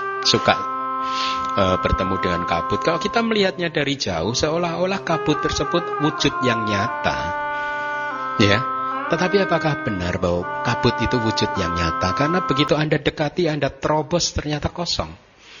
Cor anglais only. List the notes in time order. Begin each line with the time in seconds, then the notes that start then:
Already playing: G4
0.24 C4
5.12 G#4
5.34 G4
5.51 G#4
5.65 G4
5.78 G#4
5.93 G4
6.10 F4
6.18 D#4
6.28 F4
6.87 D4
8.11 C4
8.92 D#4
10.42 D4
11.56 C4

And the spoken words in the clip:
suka e, bertemu dengan kabut. Kalau kita melihatnya dari jauh, seolah-olah kabut tersebut wujud yang nyata. Ya, tetapi apakah benar bahwa kabut itu wujud yang nyata? Karena begitu Anda dekati, Anda terobos ternyata kosong.